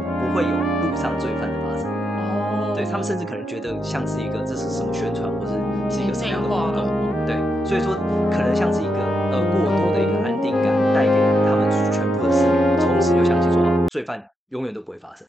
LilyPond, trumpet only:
\new Staff \with { instrumentName = "Trumpet" } { \time 6/8 \key aes \major \tempo 4. = 70 f'4 d''8 bes'4. | aes'4. r4. | ees'4. des'8 c'8 des'8 | ees'4. f'8 ees'8 f'8 |
g'4. f'8 c'8 d'8 | ees'4. bes'4 r8 | aes'8 g'8 f'8 ees'8 des'8 ees'8 | f'4. des'8 ees'8 f'8 | }